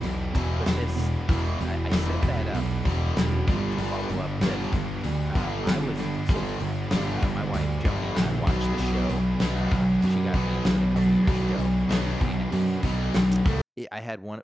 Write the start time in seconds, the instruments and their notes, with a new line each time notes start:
Already playing: distorted electric guitar E3 G3 B3 E4
0.03 picked electric bass B1, distorted electric guitar E2 B2, open hi-hat
0.35 picked electric bass E1, distorted electric guitar E2 B2 E3, kick, open hi-hat
0.66 picked electric bass E1, distorted electric guitar E2 B2, snare, open hi-hat
0.98 distorted electric guitar E2 B2, open hi-hat
1.27 picked electric bass E1, distorted electric guitar E2 B2 E3 G3 B3 E4, kick, open hi-hat
1.60 picked electric bass E1, distorted electric guitar E2 B2, open hi-hat
1.91 picked electric bass E1, distorted electric guitar E2 B2 E3, snare, open hi-hat
2.21 picked electric bass E1, distorted electric guitar E2 B2 E3 G3 B3 E4, kick, open hi-hat
2.53 picked electric bass B1, distorted electric guitar E2 B2, open hi-hat
2.85 picked electric bass E1, distorted electric guitar E2 B2 E3, kick, open hi-hat
3.16 picked electric bass E1, distorted electric guitar E2 B2, snare, open hi-hat
3.46 picked electric bass G1, distorted electric guitar G2 D3 G3 B3 D4, kick, open hi-hat
3.78 picked electric bass G1, distorted electric guitar G2 D3 G3, open hi-hat
4.09 picked electric bass G1, distorted electric guitar G2 D3, open hi-hat
4.41 picked electric bass G1, distorted electric guitar G2 D3 G3 B3 D4, snare, open hi-hat
4.72 picked electric bass G1, distorted electric guitar G2 D3, kick, open hi-hat
5.03 picked electric bass D2, distorted electric guitar G2 D3, open hi-hat
5.35 picked electric bass G1, distorted electric guitar G2 D3 G3, kick, open hi-hat
5.66 picked electric bass G1, distorted electric guitar G2 D3, snare, open hi-hat
5.96 distorted electric guitar G2 D3 G3 B3 D4, open hi-hat
6.29 picked electric bass G1, distorted electric guitar G2 D3 G3, kick, open hi-hat
6.60 picked electric bass G1, distorted electric guitar G2 D3, open hi-hat
6.91 picked electric bass G1, distorted electric guitar G2 D3 G3 B3 D4, snare, open hi-hat
7.22 picked electric bass G1, distorted electric guitar G2 D3, kick, open hi-hat
7.53 picked electric bass D2, distorted electric guitar G2 D3, open hi-hat
7.85 picked electric bass G1, distorted electric guitar G2 D3 G3, kick, open hi-hat
8.16 picked electric bass A#1, distorted electric guitar G2 D3, snare, open hi-hat
8.47 picked electric bass B1, distorted electric guitar B2 F#3 B3 D4, kick, open hi-hat
8.78 picked electric bass B1, distorted electric guitar B2 F#3 B3, open hi-hat
9.09 picked electric bass B1, distorted electric guitar B2 F#3, open hi-hat
9.40 picked electric bass B1, distorted electric guitar B2 F#3 B3 D4, snare, open hi-hat
9.71 picked electric bass B1, distorted electric guitar B2 F#3, kick, open hi-hat
10.02 picked electric bass F#2, distorted electric guitar B2 F#3, open hi-hat
10.34 picked electric bass B1, distorted electric guitar B2 F#3 B3, kick, open hi-hat
10.65 picked electric bass B1, distorted electric guitar B2 F#3, snare, open hi-hat
10.96 distorted electric guitar B2 F#3 B3 D4, open hi-hat
11.27 picked electric bass B1, distorted electric guitar B2 F#3 B3, kick, open hi-hat
11.58 picked electric bass B1, distorted electric guitar B2 F#3, open hi-hat
11.89 picked electric bass B1, distorted electric guitar B2 F#3 B3 D4, snare, open hi-hat
12.21 picked electric bass B1, distorted electric guitar B2 F#3, kick, open hi-hat
12.52 picked electric bass F#2, distorted electric guitar B2 F#3, open hi-hat
12.83 picked electric bass B1, distorted electric guitar B2 F#3 B3, kick, open hi-hat
13.14 picked electric bass B1, distorted electric guitar B2 F#3, snare, open hi-hat
13.45 picked electric bass C2, distorted electric guitar A2 C3 E3 A3 E4, kick, open hi-hat